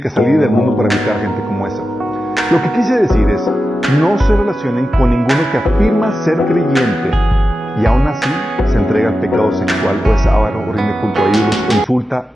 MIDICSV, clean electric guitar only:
0, 0, Header, 1, 2, 480
1, 0, Start_track
1, 0, Key_signature, 5, "minor"
1, 0, Tempo, 731707
1, 115, Time_signature, 4, 2, 24, 8
1, 7768, End_track
2, 0, Start_track
2, 0, Title_t, "Clean electric guitar"
2, 0, Program_c, 0, 27
2, 115, Note_on_c, 0, 56, 72
2, 595, Note_on_c, 0, 59, 56
2, 833, Note_on_c, 0, 70, 61
2, 1314, Note_on_c, 0, 66, 60
2, 1551, Note_off_c, 0, 59, 0
2, 1553, Note_on_c, 0, 59, 57
2, 1555, Note_off_c, 0, 66, 0
2, 1555, Note_off_c, 0, 70, 0
2, 1557, Note_on_c, 0, 66, 59
2, 1561, Note_on_c, 0, 70, 62
2, 2030, Note_off_c, 0, 56, 0
2, 2033, Note_on_c, 0, 54, 75
2, 2087, Note_off_c, 0, 70, 0
2, 2514, Note_off_c, 0, 59, 0
2, 2516, Note_on_c, 0, 61, 58
2, 2756, Note_on_c, 0, 71, 62
2, 3234, Note_off_c, 0, 66, 0
2, 3236, Note_on_c, 0, 64, 58
2, 3473, Note_off_c, 0, 61, 0
2, 3475, Note_on_c, 0, 61, 60
2, 3476, Note_off_c, 0, 64, 0
2, 3479, Note_on_c, 0, 64, 61
2, 3481, Note_off_c, 0, 71, 0
2, 3483, Note_on_c, 0, 71, 64
2, 3712, Note_off_c, 0, 54, 0
2, 3715, Note_on_c, 0, 52, 73
2, 3952, Note_off_c, 0, 52, 0
2, 3954, Note_on_c, 0, 52, 75
2, 4433, Note_off_c, 0, 61, 0
2, 4435, Note_on_c, 0, 59, 57
2, 4673, Note_off_c, 0, 71, 0
2, 4675, Note_on_c, 0, 68, 65
2, 5151, Note_off_c, 0, 64, 0
2, 5154, Note_on_c, 0, 61, 58
2, 5392, Note_off_c, 0, 59, 0
2, 5395, Note_off_c, 0, 68, 0
2, 5395, Note_on_c, 0, 59, 61
2, 5396, Note_off_c, 0, 61, 0
2, 5398, Note_on_c, 0, 61, 61
2, 5402, Note_on_c, 0, 68, 65
2, 5634, Note_on_c, 0, 42, 78
2, 5687, Note_off_c, 0, 68, 0
2, 5865, Note_off_c, 0, 42, 0
2, 5873, Note_on_c, 0, 42, 76
2, 5893, Note_off_c, 0, 52, 0
2, 6354, Note_on_c, 0, 52, 61
2, 6591, Note_off_c, 0, 61, 0
2, 6594, Note_on_c, 0, 61, 65
2, 6614, Note_off_c, 0, 59, 0
2, 7073, Note_on_c, 0, 59, 60
2, 7307, Note_off_c, 0, 52, 0
2, 7315, Note_off_c, 0, 61, 0
2, 7315, Note_on_c, 0, 52, 59
2, 7317, Note_off_c, 0, 59, 0
2, 7319, Note_on_c, 0, 59, 57
2, 7322, Note_on_c, 0, 61, 66
2, 7768, Note_off_c, 0, 42, 0
2, 7768, Note_off_c, 0, 52, 0
2, 7768, Note_off_c, 0, 59, 0
2, 7768, Note_off_c, 0, 61, 0
2, 7768, End_track
0, 0, End_of_file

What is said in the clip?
que salir del mundo para evitar gente como esa. Lo que quise decir es, no se relacionen con ninguno que afirma ser creyente y aún así se entrega al pecado sexual o es avaro o rinde culto a ídolos o insulta